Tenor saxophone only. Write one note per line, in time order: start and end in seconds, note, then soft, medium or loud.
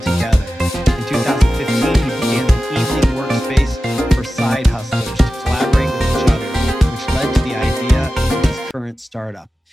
0.88 1.42 G#4 loud
1.41 1.94 A#4 loud
1.94 2.04 A#4 loud
2.02 2.10 G#4 loud
2.08 2.50 A#4 loud
2.49 3.05 G#4 loud
3.03 3.44 F4 medium
5.19 5.70 G4 medium
5.74 6.29 C5 loud
6.28 6.70 A#4 loud
6.69 6.84 G#4 medium
6.82 7.63 G4 medium
8.17 8.30 C5 loud
8.30 8.43 A#4 loud
8.44 8.71 A#4 loud